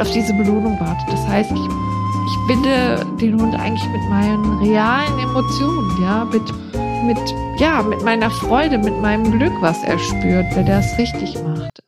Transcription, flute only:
X:1
M:4/4
L:1/8
Q:1/4=143
K:Gdor
V:1 name="Flute"
f2 g2 a2 g c'- | c'6- c' z | a2 b2 c'2 b _d'- | _d'6- d' z |
_a2 b2 c'2 b _d' | g2 a2 b2 _a c' | f2 g f3 z e |]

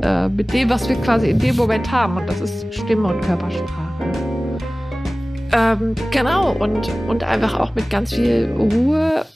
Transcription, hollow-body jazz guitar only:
X:1
M:4/4
L:1/8
Q:"Swing" 1/4=131
K:Bbmix
V:1 name="Hollow-body jazz guitar"
z2 [G,G] [B,B]2 z2 [B,B]- | [B,B] [A,A]3 [B,B] [Cc]2 [Cc]- | [Cc] [B,B]3 [Cc] [_D_d]3 | z2 [B,B]2 [A,A] [B,B]2 z |
z8 |]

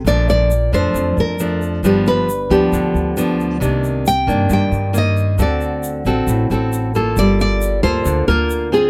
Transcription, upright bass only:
X:1
M:4/4
L:1/8
Q:1/4=135
K:Gm
V:1 name="Upright bass" clef=bass
B,,,3 F,, F,, F,,3 | G,,,3 D,, D,, D,,3 | C,,3 G,, G,, G,,3 | D,,3 A,,, A,,, A,,,3 |
G,,,3 D,, D,, D,,3 |]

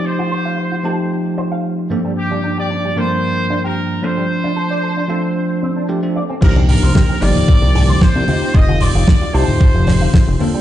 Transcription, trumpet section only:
X:1
M:4/4
L:1/16
Q:1/4=113
K:Cdor
V:1 name="Trumpet section"
c8 z8 | G3 d3 c4- c B3 c2- | c12 z4 | B2 B4 d6 c4 |
e2 d4 c8 z2 |]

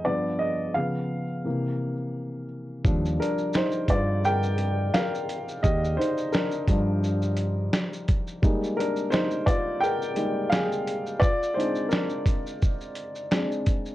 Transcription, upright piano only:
X:1
M:4/4
L:1/8
Q:"Swing 16ths" 1/4=86
K:Eb
V:1 name="Upright piano"
d e f4- f z | z [DB] [Ec] [Fd] [Bg]2 [Bf]2 | [Ge] [Ec] [DB]4 z2 | z [DB] [Ec] [Fd] [Bg]2 [Af]2 |
[Fd] [Ec] [DB]4 z2 |]
V:2 name="Upright piano" clef=bass
[G,,F,=B,] z [_D,F,_C] z [=C,=E,_B,] z3 | [F,G,D] z6 z | z3 [F,G,D] z4 | [G,A,B,E] z4 [G,A,B,E] z2 |
z [A,CD] z4 [A,CD] z |]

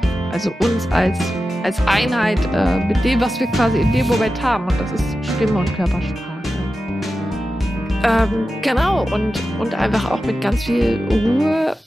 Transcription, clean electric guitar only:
X:1
M:5/4
L:1/8
Q:1/4=103
K:Cdor
V:1 name="Clean electric guitar"
F E F E F D C D C E | F E F E F D C D C E | E G F E D C E G F E | E G F E D C E G F E |]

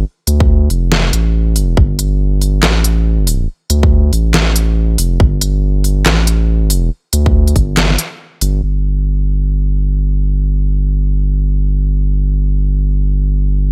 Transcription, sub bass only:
X:1
M:4/4
L:1/8
Q:"Swing 16ths" 1/4=140
K:Cdor
V:1 name="Sub bass" clef=bass
z D,,2 F,,,2 A,,,3 | G,,,4 A,,,4 | z D,,2 A,,,4 F,,, | G,,,4 A,,,4 |
z D,,2 G,,,2 z2 G,,, | G,,,8- | G,,,8- | G,,,8 |]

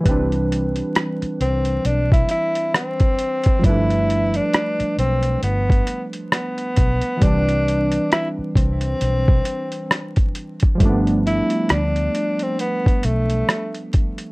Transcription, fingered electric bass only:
X:1
M:4/4
L:1/16
Q:"Swing 16ths" 1/4=67
K:C
V:1 name="Fingered electric bass" clef=bass
C,,4 z2 C,,2 B,,,2 z6 | G,,,4 z2 B,,,2 G,,,2 z4 B,,, z | C,,4 z2 C,,2 B,,,2 z6 | G,,,3 z D,,2 z4 B,,,2 z4 |]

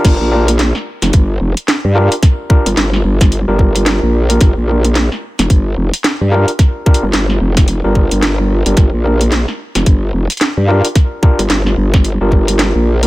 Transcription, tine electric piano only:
X:1
M:4/4
L:1/16
Q:"Swing 16ths" 1/4=110
K:Gm
V:1 name="Tine electric piano"
[DFGB]2 [DFGB] z8 z3 [DFGB] z | z2 [DFGB] z6 [DFGB]6 [DFGB]- | [DFGB] z [DFGB] z8 z3 [DFGB] z | z2 [DFGB] z6 [DFGB]6 [DFGB]- |
[DFGB] z [DFGB] z8 z3 [DFGB] z | z2 [DFGB] z6 [DFGB]6 [DFGB] |]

